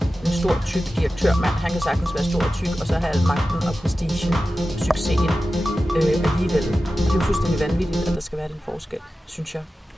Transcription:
0.01 F2, kick, shaker
0.14 F1, closed hi-hat, shaker
0.25 F1 F3, open hi-hat
0.38 F1, closed hi-hat, shaker
0.49 G2, kick, clap, shaker
0.62 F2, closed hi-hat, shaker
0.73 F1 F3, open hi-hat
0.86 closed hi-hat, mid tom, shaker
0.97 F2, kick, shaker
1.09 F1, closed hi-hat, shaker
1.21 C2 F3, mid tom, open hi-hat
1.33 closed hi-hat, high woodblock, shaker
1.45 G2, kick, clap, shaker
1.58 F1 F2, closed hi-hat, shaker
1.69 F1 F3, open hi-hat
1.81 closed hi-hat, high woodblock, shaker
1.93 F2, kick, shaker
2.06 F1, closed hi-hat, high woodblock, shaker
2.17 F1 F3, open hi-hat
2.30 F1, closed hi-hat, shaker
2.41 G2, kick, clap, shaker
2.54 F2, closed hi-hat, shaker
2.65 F1 F3, open hi-hat
2.78 closed hi-hat, mid tom, shaker
2.89 F2, kick, shaker
3.02 F1, clap, closed hi-hat, shaker
3.13 F2 F3, mid tom, open hi-hat
3.26 closed hi-hat, high woodblock, shaker
3.37 G2, kick, clap, shaker
3.50 F1 F2, closed hi-hat, mid tom, high woodblock, shaker
3.61 D#1 F3, mid tom, open hi-hat
3.74 closed hi-hat, shaker
3.85 F2 G#3 D#4 F4, kick, shaker
3.98 F1, closed hi-hat, shaker
4.09 F1 F3, open hi-hat
4.22 F1 F3, closed hi-hat, shaker
4.32 G2, kick, clap, shaker
4.46 F2, closed hi-hat, shaker
4.57 F1 F3, open hi-hat
4.70 closed hi-hat, mid tom, shaker
4.81 F2, kick, shaker
4.94 F1, closed hi-hat, shaker
5.05 C2 F3, mid tom, open hi-hat
5.18 F3, closed hi-hat, high woodblock, shaker
5.29 G2, kick, clap, shaker
5.41 F1 F2, closed hi-hat, shaker
5.53 F1 F3, open hi-hat
5.66 closed hi-hat, high woodblock, shaker
5.77 F2, kick, shaker
5.90 F1, closed hi-hat, high woodblock, shaker
6.01 F1 F3, open hi-hat
6.14 F1 F3, closed hi-hat, shaker
6.25 G2, kick, clap, shaker
6.38 F2, closed hi-hat, shaker
6.49 F1 F3, open hi-hat
6.61 closed hi-hat, mid tom, shaker
6.73 F2, kick, shaker
6.86 F1, clap, closed hi-hat, shaker
6.97 C2 F3, mid tom, open hi-hat
7.10 F3, closed hi-hat, high woodblock, shaker
7.21 G2, kick, clap, shaker
7.33 F1 F2, closed hi-hat, mid tom, high woodblock, shaker
7.45 F1 F3, mid tom, open hi-hat
7.58 closed hi-hat, shaker
7.69 F2, kick, shaker
7.82 F1, closed hi-hat, shaker
7.93 F1 F3, open hi-hat
8.05 F1 F3, closed hi-hat, shaker

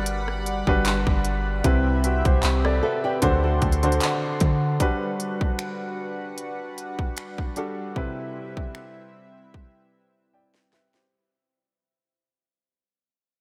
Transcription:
Already playing: G1 G3 D4 F#4 A#4 B4 D5 F#5 B5
0.06 closed hi-hat
0.28 cross-stick
0.46 closed hi-hat
0.67 G1 G3 D4 F#4 B4, kick
0.85 clap, closed hi-hat
1.07 G1, kick
1.25 closed hi-hat
1.64 C2 C3 C4 E4 G4 B4 E5, kick, closed hi-hat
2.04 F#4 B4, closed hi-hat
2.25 C2 G4 C5, kick, closed hi-hat
2.43 C2, clap, closed hi-hat
2.65 A4 D5, cross-stick
2.83 F#4 A4 B4 E5
3.04 G4 B4 D5 G5
3.22 D2 D3 D4 F#4 A4 C5 D5 F#5 C6, kick, closed hi-hat
3.43 F#4 A4
3.62 D2, kick, closed hi-hat
3.72 closed hi-hat
3.83 D3 D4 F#4 C5, closed hi-hat
3.92 closed hi-hat
4.01 clap, closed hi-hat
4.40 D3, kick, closed hi-hat
4.80 G3 D4 F#4 B4 F#5, kick, closed hi-hat
5.20 closed hi-hat
5.41 kick
5.59 finger snap, closed hi-hat
6.38 closed hi-hat
6.78 closed hi-hat
6.99 kick
7.17 finger snap, closed hi-hat
7.38 kick
7.56 G3 D4 F#4 A4, closed hi-hat
7.96 C3 C4 E4 B4 E5, kick
8.57 kick
8.75 finger snap
9.54 kick
10.34 D5 G5
10.54 snare
10.73 B4 E5, snare
10.94 G4 C5, snare

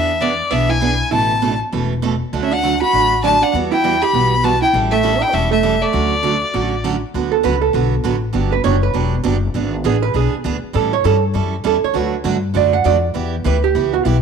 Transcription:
Already playing: E2 E3 B3 D4 G#4 E5
0.20 E3 G#3 B3 D4 G#4 D5
0.50 B1 E3 B3 D4 G#4 E5
0.69 E4 G#5
0.81 E3 B3 D4 G#4
1.11 A1 B2 E3 A3 C#4 E4 A4 A5
1.42 B2 E3 A3 C#4 A4
1.72 E1 B2 E3 A3 C#4 A4
2.02 B2 E3 A3 C#4 A4
2.33 D2 D3 F#3 A3 D4 F#4
2.42 C#4 E5
2.51 D4 F#5
2.63 D3 F#3 A3 D4 F#4
2.82 F#4 B5
2.93 A1 D3 F#3 A3 D4 F#4
3.23 D3 F#3 A3 D4 F#4 A5
3.42 D4 F#5
3.53 E2 E3 G3 B3 F#4
3.71 E4 G5
3.84 E3 G3 B3 F#4
4.02 G4 B5
4.13 B1 E3 G3 B3 F#4
4.43 E3 G3 B3 F#4 A5
4.62 E4 G5
4.73 A1 E3 G3 C#4 E4 A4
4.91 A3 E5
5.03 E3 G3 C#4 E4 A4
5.21 E4 G5
5.32 E1 E3 G3 A3 C#4 E4 A4 E5
5.51 A3 E5
5.63 E3 G3 C#4 E4 A4
5.82 A3 D5
5.93 D2 D3 F#3 A3 C#4 F#4
6.23 D3 F#3 A3 C#4 F#4
6.53 A1 D3 F#3 A3 C#4 F#4
6.84 D3 F#3 A3 C#4 F#4
7.14 D2 D3 F#3 B3 F#4 B4
7.32 A4
7.43 C#2 D3 F#3 B3 F#4 B4
7.62 A4
7.73 B1 D3 F#3 B3 F#4 B4
8.04 A1 D3 F#3 B3 F#4 B4
8.33 G1 D3 F#3 B3 D4 G4
8.52 B4
8.64 F#1 D3 F#3 B3 D4 G4 C#5
8.83 B4
8.94 E1 D3 F#3 B3 D4 G4
9.24 F#1 D3 F#3 B3 D4 G4
9.54 G#1 E3 B3 D4 G#4
9.84 A1 E3 B3 D4 G#4
10.02 B4
10.14 B1 E3 B3 D4 G#4
10.44 D2 E3 B3 D4 G#4
10.63 muted upright bass stroke
10.73 A2 E3 G3 C#4 E4 A4
10.93 C#5
11.04 G2 E3 G3 C#4 E4 A4
11.34 F#2 E3 G3 C#4 E4 A4
11.64 E2 E3 G3 C#4 E4 A4
11.83 C#5, muted upright bass stroke
11.94 D2 D3 F#3 A3 D4 F#4 B4
12.24 G2 D3 F#3 A3 D4 F#4
12.54 F#2 D3 F#3 A3 D4 F#4 D5
12.73 F#5
12.84 F2 D3 F#3 A3 D4 F#4 D5
13.14 E2 E3 B3 E4 G4
13.44 D2 E3 B3 E4 G4 B4
13.64 G4
13.75 C#2 E3 B3 E4 G4
13.94 F#4
14.05 B1 E3 B3 E4 G4

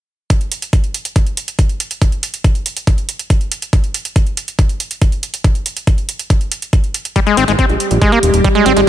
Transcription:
0.30 kick, closed hi-hat
0.41 closed hi-hat
0.52 closed hi-hat
0.62 closed hi-hat
0.73 kick, closed hi-hat
0.84 closed hi-hat
0.94 closed hi-hat
1.05 closed hi-hat
1.16 kick, closed hi-hat
1.27 closed hi-hat
1.37 closed hi-hat
1.48 closed hi-hat
1.59 kick, closed hi-hat
1.69 closed hi-hat
1.80 closed hi-hat
1.91 closed hi-hat
2.02 kick, closed hi-hat
2.12 closed hi-hat
2.23 closed hi-hat
2.34 closed hi-hat
2.44 kick, closed hi-hat
2.55 closed hi-hat
2.66 closed hi-hat
2.77 closed hi-hat
2.87 kick, closed hi-hat
2.98 closed hi-hat
3.09 closed hi-hat
3.19 closed hi-hat
3.30 kick, closed hi-hat
3.41 closed hi-hat
3.52 closed hi-hat
3.62 closed hi-hat
3.73 kick, closed hi-hat
3.84 closed hi-hat
3.94 closed hi-hat
4.05 closed hi-hat
4.16 kick, closed hi-hat
4.27 closed hi-hat
4.37 closed hi-hat
4.48 closed hi-hat
4.59 kick, closed hi-hat
4.69 closed hi-hat
4.80 closed hi-hat
4.91 closed hi-hat
5.02 kick, closed hi-hat
5.12 closed hi-hat
5.23 closed hi-hat
5.34 closed hi-hat
5.44 kick, closed hi-hat
5.55 closed hi-hat
5.66 closed hi-hat
5.77 closed hi-hat
5.87 kick, closed hi-hat
5.98 closed hi-hat
6.09 closed hi-hat
6.19 closed hi-hat
6.30 kick, closed hi-hat
6.41 closed hi-hat
6.52 closed hi-hat
6.62 closed hi-hat
6.73 kick, closed hi-hat
6.84 closed hi-hat
6.94 closed hi-hat
7.05 closed hi-hat
7.16 G3 G4, kick, closed hi-hat
7.27 G#3, closed hi-hat
7.37 G#1 C4, closed hi-hat
7.48 G#1 G#3, closed hi-hat
7.59 C4, kick, closed hi-hat
7.69 A#1, closed hi-hat
7.80 closed hi-hat
7.91 A#1, closed hi-hat
8.02 G#3, kick, closed hi-hat
8.12 A#3, closed hi-hat
8.23 D#1, closed hi-hat
8.34 D#1, closed hi-hat
8.44 G3, kick, closed hi-hat
8.55 G#3, closed hi-hat
8.66 G#1 C4, closed hi-hat
8.77 G#1 G#3, closed hi-hat

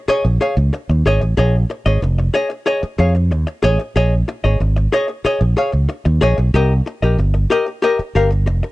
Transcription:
0.08 G#4 C#5 D#5, muted fingered electric bass stroke
0.25 A#1, muted hollow-body jazz guitar stroke
0.41 G#4 C#5 F5
0.57 C#2, muted hollow-body jazz guitar stroke
0.73 muted hollow-body jazz guitar stroke
0.89 D#2, muted hollow-body jazz guitar stroke
1.05 G#1 G#4 C#5 D#5
1.21 A1, muted hollow-body jazz guitar stroke
1.37 A#1 G#4 C#5 D#5
1.70 muted hollow-body jazz guitar stroke
1.86 G#1 G#4 C#5 D#5
2.02 F1, muted hollow-body jazz guitar stroke
2.18 muted hollow-body jazz guitar stroke
2.34 G#4 C#5 D#5
2.50 muted hollow-body jazz guitar stroke
2.66 G#4 C#5 D#5
2.83 muted hollow-body jazz guitar stroke, muted fingered electric bass stroke
2.98 F2 G#4 C#5 F5
3.15 muted hollow-body jazz guitar stroke
3.31 D#2, muted hollow-body jazz guitar stroke
3.47 muted hollow-body jazz guitar stroke
3.63 A1 G#4 C#5 D#5
3.79 muted hollow-body jazz guitar stroke
3.96 A#1 G#4 C#5 D#5
4.28 muted hollow-body jazz guitar stroke
4.44 G#1 G#4 C#5 D#5
4.60 G#1, muted hollow-body jazz guitar stroke
4.76 muted hollow-body jazz guitar stroke
4.92 G#4 C#5 D#5
5.08 muted hollow-body jazz guitar stroke
5.25 G#4 C#5 D#5, muted fingered electric bass stroke
5.41 A#1, muted hollow-body jazz guitar stroke
5.57 G#4 C#5 F5
5.72 C#2, muted hollow-body jazz guitar stroke
5.89 muted hollow-body jazz guitar stroke
6.05 D#2, muted hollow-body jazz guitar stroke
6.21 A#1 G#4 C#5 D#5
6.38 B1, muted hollow-body jazz guitar stroke
6.54 C2 G4 A#4 D#5
6.86 muted hollow-body jazz guitar stroke
7.02 A#1 G4 A#4 D#5
7.18 G1, muted hollow-body jazz guitar stroke
7.34 muted hollow-body jazz guitar stroke
7.50 G4 A#4 D#5
7.67 muted hollow-body jazz guitar stroke
7.82 G4 A#4 D#5
7.99 muted fingered electric bass stroke, muted hollow-body jazz guitar stroke
8.15 G1 G4 A#4 F5
8.31 muted hollow-body jazz guitar stroke
8.46 F1, muted hollow-body jazz guitar stroke
8.63 muted hollow-body jazz guitar stroke

